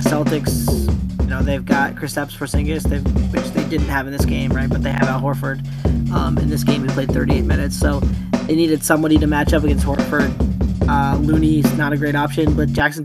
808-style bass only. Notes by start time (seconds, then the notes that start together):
Already playing: F#1
0.47 F#1
0.68 C#2
0.88 D1
1.19 D1
1.40 D1
2.54 D1
2.85 D1
3.06 D1
3.16 D1
4.19 F#1
4.51 F#1
4.71 F#1
5.85 F#1
6.16 F#1
6.37 F#1
7.09 F#1
7.30 C#2
7.50 D1
7.82 D1
8.02 D1
9.16 D1
9.47 D1
9.68 D1
10.19 D2
10.30 D1
10.40 D1
10.61 D1
10.81 F#1
11.13 F#1
11.33 F#1
12.47 F#1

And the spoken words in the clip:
celtics you know, they've got Kristaps Porzingis, they've which they didn't have in this game, right? But they have Al Horford um, in this game who played 38 minutes. So they needed somebody to match up against Horford. Uh, Looney's not a great option, but Jackson